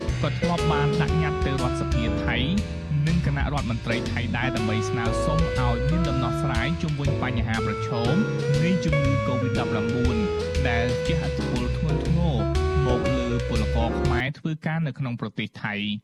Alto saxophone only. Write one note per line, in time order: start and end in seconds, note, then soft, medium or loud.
0.42 0.49 B4 medium
0.57 1.04 G#4 medium
1.09 1.54 F#4 medium
1.58 1.89 E4 medium
1.93 2.38 D4 medium
4.43 4.56 E4 medium
4.59 5.09 F#4 medium
5.07 5.40 C#5 loud
5.41 5.87 B4 medium
5.92 6.86 E4 medium
7.58 7.94 A4 medium
7.92 8.07 G#4 medium
8.07 8.38 A#4 medium
8.42 8.87 B4 loud
8.92 9.43 C#5 loud
9.42 10.10 A#4 medium
10.09 10.43 G#4 medium
10.42 11.90 B4 medium
12.38 12.54 E4 medium
12.55 13.01 F#4 medium
13.04 13.27 C#5 loud
13.30 13.41 A#4 medium
13.40 13.79 B4 medium
13.80 13.90 D#4 medium
13.89 14.20 F4 medium